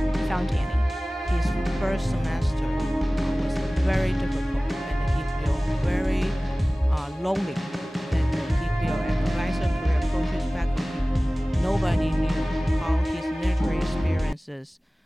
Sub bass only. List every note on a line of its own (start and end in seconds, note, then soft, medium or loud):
0.00 0.68 F1 loud
0.73 0.88 C2 medium
1.28 1.51 A#1 medium
1.49 2.39 F1 medium
2.42 2.96 F1 loud
3.00 3.72 F1 loud
3.76 3.91 C2 medium
3.93 4.48 F1 medium
4.52 4.68 F1 loud
4.90 5.42 F1 medium
5.46 6.00 F1 loud
6.04 6.76 F1 loud
6.80 6.95 C2 medium
8.12 8.29 C2 medium
8.50 9.04 F1 medium
9.08 9.80 F1 loud
9.84 9.99 C2 loud
10.02 10.56 F1 medium
10.60 10.75 F1 loud
10.98 11.50 F1 loud
11.53 12.08 F1 loud
12.12 12.84 F1 loud
12.88 13.03 C2 medium
13.43 13.65 A#1 loud
13.64 14.03 F1 medium
14.01 14.17 F2 medium
14.19 14.33 D#1 medium